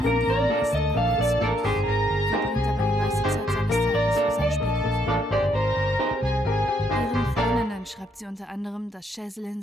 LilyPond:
<<
  \new Staff \with { instrumentName = "Clean electric guitar" } { \time 4/4 \key bes \major \tempo 4 = 131 bes'8 d''4 ees''8 f''8 d''8 bes'8 aes'8~ | aes'4. r2 r8 | bes'8 d''4 ees''4. r8 d''8 | c''2. r4 |
bes'8 r2. r8 | }
  \new Staff \with { instrumentName = "String section" } { \time 4/4 \key bes \major <bes' bes''>4. <a' a''>8 <a' a''>4. r8 | <bes' bes''>4. <aes' aes''>8 <aes' aes''>4. r8 | <bes' bes''>4. <a' a''>8 <a' a''>4. r8 | <bes' bes''>4. <aes' aes''>8 <aes' aes''>4. r8 |
<d' bes' f''>8 r2. r8 | }
  \new Staff \with { instrumentName = "Clean electric guitar" } { \time 4/4 \key bes \major r4 <f' a' d''>16 r4. r16 <f' a' d''>16 r8. | r4 <ees' g' c''>16 r4. r16 <ees' g' c''>16 r8. | r4 <f' a' d''>16 r4. r16 <f' a' d''>16 r8. | r4 <ees' g' c''>16 r4. r16 <ees' g' c''>16 r8. |
<f' a' d''>8 r2. r8 | }
  \new Staff \with { instrumentName = "Horn section" } { \time 4/4 \key bes \major r2. <bes a' d''>16 r16 <aes g' c''>8 | r2. <aes g' c''>16 r16 <aes g' c''>8 | r2. <f d' a'>16 r16 <aes g' c''>8 | r2. <aes g' c''>16 r16 <aes g' c''>8 |
<bes a' d''>8 r2. r8 | }
  \new Staff \with { instrumentName = "Upright piano" } { \time 4/4 \key bes \major <bes d' bes'>4 <bes d' a'>4 <bes d' a'>8 <bes d' a'>8 <bes d' a'>8 <c' aes' g''>8~ | <c' aes' g''>8 r8 <bes c' g' aes'>4 <c' g' aes'>8 <c' g' aes'>8 <c' g' aes'>4 | <bes d' bes'>4 <bes d' a'>4 <bes d' a'>8 <bes d' a'>8 <bes d' a'>8 <c' g' aes'>8~ | <c' g' aes'>8 r8 <ces' c' g' aes'>4 <c' g' bes'>8 <c' g' aes'>8 <c' g' aes'>4 |
<bes d' a'>8 r2. r8 | }
  \new Staff \with { instrumentName = "Upright piano" } { \clef bass \time 4/4 \key bes \major bes,4. r2 aes,8~ | aes,4 r2. | bes,4. r2 aes,8~ | aes,4 r2. |
bes,,8 r2. r8 | }
  \new Staff \with { instrumentName = "Fingered electric bass" } { \clef bass \time 4/4 \key bes \major bes,,8 a,,8 r8 d,8 bes,,8 bes,,8 a,,16 r16 aes,,16 g,,16 | aes,,8 g,,8 r8 c,8 aes,,8. aes,,16 g,,16 r16 g,,16 aes,,16 | bes,,8 a,,8 r8 d,8 bes,,8 bes,,8 a,,16 r16 aes,,16 g,,16 | aes,,8 g,,8 r8 c,8 aes,,8 r16 aes,,16 g,,16 r16 aes,,16 c,16 |
bes,,8 r2. r8 | }
>>